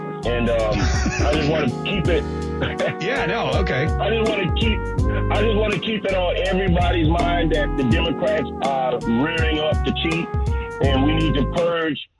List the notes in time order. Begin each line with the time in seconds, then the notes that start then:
Already playing: D#3 F#3 G#3 C4 G#4
0.23 F#1 F4, closed hi-hat, shaker
0.47 shaker
0.58 F#4, closed hi-hat, shaker
0.82 kick
0.94 G#1, kick, closed hi-hat, shaker
1.19 kick, cross-stick, shaker
1.31 D#2 D#3 F#3 A#3 C4, cross-stick, closed hi-hat, shaker
1.36 F5
1.68 G#4, open hi-hat, shaker
1.94 D2
2.03 D#2 F#3 A#3, kick, closed hi-hat, crash, shaker
2.08 C#4 D#4
2.12 A#4
2.41 closed hi-hat, shaker
2.68 F#4
2.78 cross-stick, closed hi-hat, shaker
3.16 A#1 A#4, closed hi-hat, shaker
3.52 F#4, kick, closed hi-hat, shaker
3.87 C#2, kick, closed hi-hat, shaker
4.14 G#4
4.24 F#3 A#3 C#4 D#4, cross-stick, closed hi-hat, shaker
4.29 A#4
4.49 kick
4.61 G1 A#4, kick, closed hi-hat, shaker
4.85 shaker
4.96 G#1 F#3 G#3 C5, kick, closed hi-hat, shaker
5.00 C4 D#4
5.05 G#4
5.35 closed hi-hat, shaker
5.71 cross-stick, closed hi-hat, shaker
6.09 F#1 C5, closed hi-hat, shaker
6.34 D#5
6.45 F#5, closed hi-hat, shaker
6.68 kick
6.80 G#1 G#5, kick, closed hi-hat, shaker
7.05 kick
7.17 E1 D3 E3 B3 D4 B5, cross-stick, closed hi-hat, shaker
7.22 G5
7.54 G#4, closed hi-hat, shaker
7.78 D2, shaker
7.88 D#2 D#3 F#3, kick, closed hi-hat, shaker
7.93 A#3 C#4
7.97 F#4
8.27 closed hi-hat, shaker
8.53 F#4
8.64 cross-stick, closed hi-hat, shaker
9.01 A#1 A#4, closed hi-hat, shaker
9.37 F#4, kick, closed hi-hat, shaker
9.72 C#2, kick, closed hi-hat, shaker
10.00 G#4
10.11 cross-stick, closed hi-hat, shaker
10.34 kick
10.46 G1 A#4, kick, closed hi-hat, shaker
10.71 shaker
10.80 G#1 D#3 F#3, kick, closed hi-hat, shaker
10.85 G#3 C4 C5
10.90 G#4
11.20 closed hi-hat, shaker
11.56 cross-stick, closed hi-hat, shaker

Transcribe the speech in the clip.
and um, I just want to keep it. Yeah, no, okay. I just want to keep. I just want to keep it on everybody's mind that the Democrats are rearing up to cheat, and we need to purge